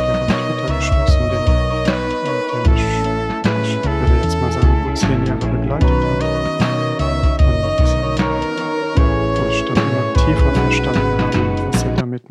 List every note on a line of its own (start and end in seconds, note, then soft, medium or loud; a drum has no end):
0.00 0.29 B1 medium
0.00 0.26 B3 medium
0.00 0.27 D#4 medium
0.00 0.27 A#4 medium
0.00 0.28 C#5 medium
0.00 0.72 D#5 loud
0.14 snare soft
0.27 0.60 B2 medium
0.27 0.66 B3 medium
0.27 0.67 D#4 medium
0.27 0.67 A#4 medium
0.27 0.68 C#5 medium
0.27 snare medium
0.27 closed hi-hat medium
0.67 0.99 C#2 medium
0.67 0.91 B3 medium
0.67 0.91 D#4 medium
0.67 0.91 A#4 medium
0.67 0.89 C#5 medium
0.67 1.12 E5 medium
0.67 closed hi-hat medium
0.90 1.31 D#4 soft
0.90 1.30 A#4 soft
0.90 1.28 C#5 medium
0.90 kick medium
0.90 closed hi-hat soft
1.08 1.39 F#1 medium
1.08 1.91 D#5 loud
1.08 kick medium
1.08 closed hi-hat medium
1.29 1.45 D#4 soft
1.29 1.46 A#4 soft
1.29 1.46 C#5 medium
1.45 2.10 B1 medium
1.45 1.70 B3 medium
1.45 1.70 D#4 medium
1.45 1.70 A#4 medium
1.45 1.68 C#5 medium
1.45 kick medium
1.45 closed hi-hat medium
1.70 1.85 D#4 soft
1.70 1.86 A#4 soft
1.70 1.86 C#5 soft
1.85 2.23 B3 medium
1.85 2.24 D#4 medium
1.85 2.26 C#5 medium
1.85 snare loud
1.85 closed hi-hat medium
1.90 2.67 B4 medium
2.11 closed hi-hat soft
2.24 2.49 B3 medium
2.24 2.49 D#4 medium
2.24 2.49 A#4 medium
2.24 2.47 C#5 medium
2.24 closed hi-hat medium
2.49 2.64 D#4 soft
2.49 2.66 A#4 soft
2.49 2.65 C#5 soft
2.63 3.29 A1 medium
2.63 3.03 A3 medium
2.63 3.04 C#4 medium
2.63 3.04 E4 medium
2.63 kick loud
2.63 closed hi-hat medium
2.68 3.42 A4 medium
3.04 3.43 A3 medium
3.04 3.43 C#4 medium
3.04 3.44 E4 medium
3.04 closed hi-hat medium
3.30 snare soft
3.44 3.76 A2 medium
3.44 3.81 A3 medium
3.44 3.83 C#4 medium
3.44 3.84 E4 medium
3.44 3.84 G#4 medium
3.44 3.89 B4 medium
3.44 snare medium
3.44 closed hi-hat medium
3.83 4.15 C#2 medium
3.83 4.07 A3 medium
3.83 4.07 C#4 medium
3.83 4.07 E4 medium
3.83 4.08 G#4 medium
3.83 closed hi-hat medium
3.87 5.43 A4 medium
4.07 4.47 C#4 soft
4.07 4.46 E4 soft
4.07 kick medium
4.07 closed hi-hat soft
4.23 4.55 E2 medium
4.23 closed hi-hat medium
4.46 4.62 C#4 soft
4.46 4.63 E4 soft
4.46 4.62 G#4 soft
4.62 4.94 C#2 medium
4.62 4.86 A3 medium
4.62 4.86 C#4 soft
4.62 4.86 E4 medium
4.62 4.84 G#4 medium
4.62 kick medium
4.62 closed hi-hat medium
4.85 5.00 C#4 soft
4.85 5.01 E4 medium
4.85 5.02 G#4 medium
5.01 5.34 G#1 medium
5.01 5.40 A3 medium
5.01 5.41 C#4 medium
5.01 5.42 E4 medium
5.01 snare loud
5.01 closed hi-hat medium
5.26 closed hi-hat soft
5.41 5.73 A#1 medium
5.41 5.65 A3 medium
5.41 5.66 C#4 medium
5.41 5.65 E4 medium
5.41 5.63 G#4 medium
5.41 closed hi-hat medium
5.65 5.80 C#4 soft
5.65 5.81 E4 soft
5.65 5.81 G#4 soft
5.79 6.44 B1 medium
5.79 8.93 D#3 medium
5.79 6.18 B3 medium
5.79 8.92 C#4 medium
5.79 6.19 D#4 medium
5.79 8.93 F#4 medium
5.79 6.23 B4 medium
5.79 6.21 C#5 medium
5.79 kick loud
5.79 closed hi-hat medium
5.84 8.94 A#5 medium
6.19 6.58 B3 medium
6.19 6.58 D#4 medium
6.19 6.59 A#4 medium
6.19 6.60 C#5 medium
6.19 6.99 D#5 loud
6.19 closed hi-hat medium
6.45 snare soft
6.59 6.91 B2 medium
6.59 6.97 B3 medium
6.59 6.98 D#4 medium
6.59 6.99 A#4 medium
6.59 6.99 C#5 medium
6.59 snare loud
6.59 closed hi-hat medium
6.98 7.31 C#2 medium
6.98 7.22 B3 medium
6.98 7.23 D#4 medium
6.98 7.22 A#4 medium
6.98 7.21 C#5 medium
6.98 7.36 E5 loud
6.98 closed hi-hat medium
7.22 7.63 D#4 soft
7.22 7.63 A#4 soft
7.22 7.61 C#5 medium
7.22 kick medium
7.22 closed hi-hat soft
7.39 7.71 F#1 medium
7.39 8.14 D#5 loud
7.39 kick medium
7.39 closed hi-hat medium
7.62 7.78 D#4 soft
7.62 7.79 A#4 soft
7.62 7.78 C#5 medium
7.78 8.42 B1 medium
7.78 8.02 B3 medium
7.78 8.03 D#4 medium
7.78 8.02 A#4 medium
7.78 8.01 C#5 medium
7.78 kick medium
7.78 closed hi-hat medium
8.02 8.18 D#4 soft
8.02 8.18 A#4 soft
8.02 8.18 C#5 medium
8.17 8.57 B3 medium
8.17 8.58 D#4 medium
8.17 8.99 A#4 medium
8.17 8.58 A#4 medium
8.17 8.59 C#5 medium
8.17 snare loud
8.17 closed hi-hat medium
8.42 closed hi-hat soft
8.58 8.81 B3 medium
8.58 8.82 D#4 medium
8.58 8.82 A#4 medium
8.58 8.80 C#5 medium
8.58 closed hi-hat medium
8.81 8.97 D#4 soft
8.81 8.98 A#4 soft
8.81 8.97 C#5 soft
8.95 9.60 A1 loud
8.95 9.35 A3 medium
8.95 10.50 C#4 medium
8.95 10.51 E4 medium
8.95 9.36 E4 medium
8.95 10.52 G#4 medium
8.95 9.37 G#4 medium
8.95 9.76 C#5 loud
8.95 9.37 C#5 medium
8.95 kick loud
8.95 closed hi-hat medium
9.00 10.53 B4 medium
9.36 9.74 A3 medium
9.36 9.74 E4 medium
9.36 9.75 G#4 medium
9.36 9.76 C#5 medium
9.36 closed hi-hat medium
9.75 10.07 A2 medium
9.75 10.13 A3 medium
9.75 10.15 E4 medium
9.75 10.15 G#4 medium
9.75 10.17 C#5 medium
9.75 10.16 C#5 medium
9.75 snare loud
9.75 closed hi-hat medium
10.15 10.47 A1 medium
10.15 10.39 A3 medium
10.15 10.39 E4 medium
10.15 10.39 G#4 medium
10.15 11.73 B4 medium
10.15 10.37 C#5 medium
10.15 kick medium
10.15 closed hi-hat medium
10.38 10.56 E4 soft
10.38 10.55 G#4 soft
10.38 10.54 C#5 soft
10.38 kick medium
10.38 closed hi-hat soft
10.51 10.86 B1 medium
10.51 10.78 B2 medium
10.51 12.01 C#4 medium
10.51 12.01 D#4 medium
10.51 12.01 F#4 medium
10.51 closed hi-hat medium
10.55 10.79 G#3 medium
10.55 10.78 D#4 medium
10.55 10.77 F#4 medium
10.55 12.01 G#4 medium
10.55 snare soft
10.78 10.95 G#3 soft
10.78 10.95 D#4 soft
10.78 10.94 F#4 medium
10.94 11.26 G#1 medium
10.94 11.18 B2 medium
10.94 11.19 G#3 medium
10.94 11.18 D#4 medium
10.94 11.17 F#4 medium
10.94 snare medium
10.94 closed hi-hat medium
11.18 11.33 G#3 soft
11.18 11.34 D#4 medium
11.18 11.34 F#4 medium
11.18 snare medium
11.32 11.66 F#1 medium
11.32 11.71 B2 medium
11.32 11.72 G#3 medium
11.32 11.74 D#4 medium
11.32 11.74 F#4 medium
11.32 snare medium
11.32 closed hi-hat medium
11.57 closed hi-hat soft
11.73 12.01 A#1 medium
11.73 11.97 B2 medium
11.73 11.97 G#3 medium
11.73 11.97 D#4 medium
11.73 11.95 F#4 medium
11.73 snare medium
11.73 closed hi-hat medium
11.97 12.01 D#4 soft
11.97 12.01 F#4 medium
11.97 snare medium